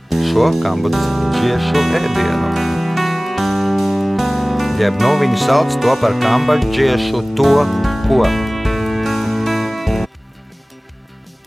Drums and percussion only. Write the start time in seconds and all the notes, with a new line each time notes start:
0.12 open hi-hat
0.52 open hi-hat
0.93 open hi-hat
1.33 open hi-hat
1.74 open hi-hat
2.15 open hi-hat
2.56 open hi-hat
2.97 open hi-hat
3.38 open hi-hat
3.78 open hi-hat
4.19 open hi-hat
4.59 open hi-hat
5.00 open hi-hat
5.40 open hi-hat
5.82 open hi-hat
6.21 open hi-hat
6.62 kick, open hi-hat
7.03 open hi-hat
7.43 open hi-hat
7.84 kick, open hi-hat
8.04 kick
8.24 kick, open hi-hat
8.65 kick, open hi-hat
9.06 open hi-hat
9.46 open hi-hat
9.87 kick, open hi-hat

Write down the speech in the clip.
šo kambodžiešu ēdienu? Jeb nu viņi sauc to par kambodžiešu to, ko.